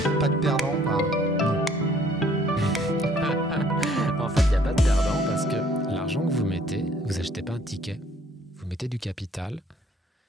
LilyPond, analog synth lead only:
\new Staff \with { instrumentName = "Analog synth lead" } { \time 4/4 \key e \minor \tempo 4 = 111 b'16 r8 g'16 r8 b'8. r16 d''16 r4 r16 | r8 d''16 r16 e''16 r8 d''16 b'16 r8 b'16 d''8. r16 | e''16 r8 e''2~ e''16 r4 | r1 | }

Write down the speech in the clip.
pas de perdant, ben non. en fait, il n'y a pas de perdant parce que l'argent que vous mettez, vous achetez pas un ticket, vous mettez du capital.